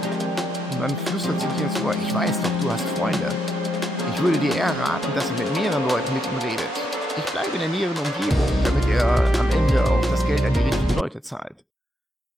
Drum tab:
CC |----------------|----------------|----------------|----------------|
HH |x-x-x-x-x-x-x-x-|x-x-x-x-x-x-x-x-|x-x-x-x-x-x-x-x-|x-x-x-x-x-x-x-x-|
SH |--x---x---x---x-|--x---x---x---x-|--x---x---x---x-|--x---x---x---x-|
SD |-oo-o------oo---|-oo-o-------o--o|-oo-o------oo---|-oo-o-------o--o|
BD |----------------|----------------|----------------|----------------|

CC |----------------|----------------|x---------------|----------------|
HH |x-x-x-x-x-x-x-x-|x-x-x-x---------|x-x-x-x-x-x-x-x-|x-x-x-x-x-x-x-x-|
SH |--x---x---x---x-|--x-x-xx--------|--x--xx--xx--xx-|--x--xx--xx--xx-|
SD |-oo-o------oo---|-oo-o-------oo-o|-oo-o------oo---|-oo-o-------o-o-|
BD |----------------|----------------|o---------o-----|o-o-------o--o--|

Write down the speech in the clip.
Und dann flüstert sie dir ins Ohr, ich weiß doch, du hast Freunde. Ich würde dir eher raten, dass ihr mit mehreren Leuten mit ihm redet. Ich bleibe in der näheren Umgebung, damit er am Ende auch das Geld an die richtigen Leute zahlt.